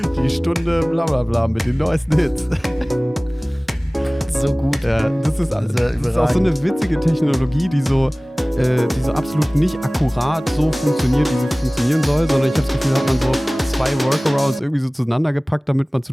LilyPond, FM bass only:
\new Staff \with { instrumentName = "FM bass" } { \clef bass \time 4/4 \key b \major \tempo 4 = 115 e,8 e,8 r16 e,16 e8 r8 e,8 fis,8 ais,,8 | b,,8 b,,8 r16 b,,16 b,8 r8 cis,8 dis,8 cis,8~ | cis,8 cis,8 r16 cis,16 cis8 r8 gis,8 cis,8 ais,,8 | r1 |
r1 | r1 | r1 | }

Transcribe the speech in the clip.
die Stunde bla bla bla mit den neuesten Hits. So gut. Ja, das ist, Das das ist ja ist auch so eine witzige Technologie, die so, äh, die so absolut nicht akkurat so funktioniert, wie sie funktionieren soll, sondern ich habe das Gefühl, da hat man so zwei Workarounds irgendwie so zueinander gepackt, damit man zu